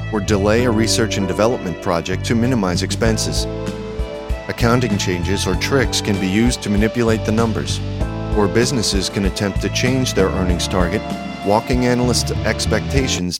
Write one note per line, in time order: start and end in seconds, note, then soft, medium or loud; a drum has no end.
0.00 0.24 A1 medium
0.00 0.61 A2 medium
0.00 0.61 E3 medium
0.00 0.60 A3 medium
0.00 0.61 G4 medium
0.00 0.60 C5 medium
0.00 0.60 D5 medium
0.00 0.28 E5 medium
0.28 0.56 F1 medium
0.28 0.56 D5 medium
0.58 2.09 G1 medium
0.58 1.48 G2 medium
0.58 1.48 D3 medium
0.58 1.06 G3 medium
0.58 1.07 F4 medium
0.58 1.07 B4 medium
0.58 1.48 D5 medium
1.19 2.16 G3 medium
1.19 2.17 F4 medium
1.19 2.17 B4 medium
1.51 1.82 E5 medium
1.81 2.75 D5 medium
2.13 2.71 G1 medium
2.44 snare soft
2.74 3.04 G1 medium
2.74 snare medium
2.90 snare medium
3.05 4.57 A1 medium
3.05 3.37 A2 medium
3.05 3.96 A2 medium
3.05 3.37 E3 medium
3.05 3.96 E3 medium
3.05 3.30 A3 medium
3.05 3.37 A3 medium
3.05 3.38 C4 medium
3.05 3.31 E4 medium
3.05 3.37 E4 medium
3.05 3.36 A4 medium
3.05 3.31 C5 medium
3.05 kick loud
3.05 crash medium
3.37 4.33 A3 medium
3.37 3.66 A3 soft
3.37 3.68 C4 soft
3.37 4.34 E4 medium
3.37 3.69 E4 soft
3.37 3.68 A4 medium
3.37 4.34 A4 medium
3.37 3.95 C5 medium
3.37 kick medium
3.37 closed hi-hat medium
3.67 3.99 A3 medium
3.67 3.99 C4 medium
3.67 3.99 E4 medium
3.67 snare medium
3.67 clap medium
3.67 closed hi-hat medium
3.71 3.98 A4 medium
3.99 4.30 A3 soft
3.99 4.31 C4 soft
3.99 4.31 E4 medium
3.99 4.30 A4 soft
3.99 4.30 D5 medium
3.99 kick medium
3.99 closed hi-hat medium
4.14 closed hi-hat soft
4.29 4.61 A2 medium
4.29 4.61 E3 medium
4.29 4.62 A3 medium
4.29 4.62 C4 medium
4.29 4.61 E4 medium
4.29 4.59 A4 medium
4.29 4.60 E5 medium
4.29 kick medium
4.29 closed hi-hat medium
4.61 5.19 A1 medium
4.61 4.90 A3 soft
4.61 4.92 C4 soft
4.61 4.93 E4 soft
4.61 4.92 A4 soft
4.61 4.90 E5 medium
4.61 kick medium
4.61 closed hi-hat medium
4.91 5.23 A3 medium
4.91 5.23 C4 medium
4.91 5.23 E4 medium
4.91 5.23 A5 medium
4.91 snare loud
4.91 clap medium
4.91 closed hi-hat medium
4.95 5.21 A4 medium
5.23 5.52 F1 medium
5.23 5.54 A3 soft
5.23 5.55 C4 soft
5.23 5.54 E4 medium
5.23 5.54 A4 soft
5.23 5.82 A5 loud
5.23 closed hi-hat medium
5.53 7.05 G1 medium
5.53 5.85 G2 medium
5.53 6.43 G2 medium
5.53 5.85 D3 medium
5.53 6.43 D3 medium
5.53 5.78 A3 medium
5.53 5.85 A3 medium
5.53 5.86 B3 medium
5.53 5.84 D4 medium
5.53 5.78 G4 medium
5.53 5.83 A4 medium
5.53 5.79 B4 medium
5.53 kick loud
5.53 closed hi-hat medium
5.84 6.80 A3 medium
5.84 6.15 B3 medium
5.84 6.16 D4 medium
5.84 6.81 G4 medium
5.84 6.15 A4 soft
5.84 6.82 B4 medium
5.84 6.47 G5 medium
5.84 kick medium
5.84 closed hi-hat medium
5.88 6.14 A3 soft
6.15 6.47 A3 medium
6.15 6.47 B3 medium
6.15 6.46 D4 medium
6.15 snare loud
6.15 clap medium
6.15 closed hi-hat medium
6.19 6.44 A4 medium
6.45 6.77 A3 soft
6.45 6.78 B3 soft
6.45 6.78 D4 soft
6.45 6.77 A4 medium
6.45 7.71 D5 medium
6.45 kick medium
6.45 closed hi-hat medium
6.62 closed hi-hat soft
6.77 7.08 G2 medium
6.77 7.09 D3 medium
6.77 7.09 A3 medium
6.77 7.09 B3 medium
6.77 7.08 D4 medium
6.77 7.07 A4 medium
6.77 kick medium
6.77 closed hi-hat medium
7.08 7.66 G1 medium
7.08 7.37 A3 soft
7.08 7.39 B3 soft
7.08 7.40 D4 medium
7.08 7.39 A4 medium
7.08 closed hi-hat medium
7.38 7.70 A3 medium
7.38 7.71 B3 medium
7.38 7.69 D4 medium
7.38 7.68 A4 medium
7.38 snare loud
7.38 clap medium
7.38 closed hi-hat medium
7.70 7.99 G1 medium
7.70 8.00 A3 soft
7.70 8.02 B3 soft
7.70 8.02 D4 medium
7.70 8.01 A4 medium
7.70 snare soft
7.70 closed hi-hat medium
8.00 9.52 A1 medium
8.00 8.32 A2 medium
8.00 8.90 A2 medium
8.00 8.32 E3 medium
8.00 8.90 E3 medium
8.00 8.25 A3 medium
8.00 8.32 A3 medium
8.00 8.32 C4 medium
8.00 8.25 E4 medium
8.00 8.31 E4 medium
8.00 8.29 A4 medium
8.00 8.26 C5 medium
8.00 kick loud
8.00 closed hi-hat medium
8.00 riser medium
8.31 9.28 A3 medium
8.31 8.60 A3 medium
8.31 8.62 C4 medium
8.31 9.28 E4 medium
8.31 8.62 E4 medium
8.31 8.62 A4 medium
8.31 8.90 C5 medium
8.31 9.29 C5 medium
8.31 kick medium
8.31 closed hi-hat medium
8.61 8.93 A3 medium
8.61 8.93 C4 medium
8.61 8.92 E4 medium
8.61 8.91 A4 medium
8.61 snare loud
8.61 clap medium
8.61 closed hi-hat medium
8.92 9.24 A3 soft
8.92 9.25 C4 soft
8.92 9.25 E4 soft
8.92 9.24 A4 medium
8.92 9.25 D5 medium
8.92 kick medium
8.92 closed hi-hat medium
9.10 closed hi-hat soft
9.25 9.56 A2 medium
9.25 9.56 E3 medium
9.25 9.56 A3 medium
9.25 9.57 C4 medium
9.25 9.56 E4 medium
9.25 9.54 A4 loud
9.25 10.49 E5 medium
9.25 kick medium
9.25 closed hi-hat medium
9.55 10.14 A1 medium
9.55 9.84 A3 soft
9.55 9.86 C4 soft
9.55 9.87 E4 medium
9.55 9.87 A4 medium
9.55 kick medium
9.55 closed hi-hat medium
9.85 10.17 A3 medium
9.85 10.18 C4 medium
9.85 10.17 E4 medium
9.85 10.15 A4 medium
9.85 snare loud
9.85 clap medium
9.85 closed hi-hat medium
10.03 closed hi-hat soft
10.17 12.00 D2 medium
10.17 11.07 A2 medium
10.17 10.68 F3 medium
10.17 10.67 D4 medium
10.17 10.48 D4 soft
10.17 10.49 E4 soft
10.17 10.48 A4 medium
10.17 10.68 E5 loud
10.17 closed hi-hat medium
10.48 10.79 D3 medium
10.48 10.80 F3 medium
10.48 10.80 D4 medium
10.48 10.80 E4 medium
10.48 10.78 A4 medium
10.48 12.35 F5 loud
10.48 kick loud
10.48 closed hi-hat loud
10.79 11.76 F3 medium
10.79 11.76 D4 medium
10.79 11.10 D4 soft
10.79 11.11 E4 medium
10.79 11.10 A4 medium
10.79 11.76 D5 medium
10.79 kick medium
10.79 closed hi-hat medium
11.10 11.41 F3 medium
11.10 11.42 D4 medium
11.10 11.41 E4 medium
11.10 11.39 A4 medium
11.10 snare loud
11.10 clap medium
11.10 closed hi-hat medium
11.41 11.72 D4 soft
11.41 11.73 E4 soft
11.41 11.72 A4 medium
11.41 closed hi-hat medium
11.58 closed hi-hat medium
11.72 12.03 D3 medium
11.72 12.04 F3 medium
11.72 12.04 D4 medium
11.72 12.03 E4 medium
11.72 12.01 A4 medium
11.72 kick medium
11.72 high tom soft
11.89 high tom medium
12.02 12.62 D2 loud
12.02 12.33 D4 soft
12.02 12.34 E4 medium
12.02 12.34 A4 medium
12.20 mid tom medium
12.33 12.65 F3 medium
12.33 12.65 D4 medium
12.33 12.65 E4 medium
12.33 12.63 A4 medium
12.33 12.93 D5 medium
12.33 mid tom medium
12.65 12.95 E2 medium
12.65 12.96 D4 soft
12.65 12.96 E4 soft
12.65 12.96 A4 medium
12.65 floor tom medium
12.81 floor tom medium
12.95 13.19 F2 medium
12.95 13.19 C3 medium
12.95 13.19 D3 medium
12.95 13.19 F3 medium
12.95 13.19 A3 medium
12.95 13.19 C4 medium
12.95 13.19 D4 medium
12.95 13.19 F4 medium
12.95 13.19 A4 medium
12.95 13.19 C5 medium
12.95 13.19 G5 medium
12.95 kick loud
12.95 crash loud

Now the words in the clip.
or delay a research and development project to minimize expenses. Accounting changes or tricks can be used to manipulate the numbers, or businesses can attempt to change their earnings target, walking analysts' expectations